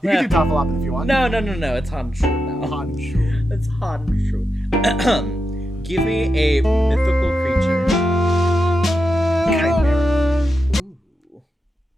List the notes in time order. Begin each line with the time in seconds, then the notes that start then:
0.30 F1 F3 C4 E4 A4
2.20 D2 D3 C4 F#4 A4
3.15 A1
4.08 G1
4.73 G3 D4 F4 A#4
5.97 C2 E4 G4
6.64 A3
6.96 C4
7.24 E2
7.55 F#2
7.87 F2 A3, brush sweep, snare
7.92 F4 G4
8.83 E4, brush sweep, snare, hi-hat pedal
9.46 E2 A3 E4
9.50 G4
9.77 C2, brush sweep
9.83 D4
10.73 brush sweep, snare, hi-hat pedal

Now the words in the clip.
You can do Tafellappen if you want. no, no, no, no. It's Hanshu now. Handschuh. It's Hanshu. Give me a mythical creature. Chimera. Ooh.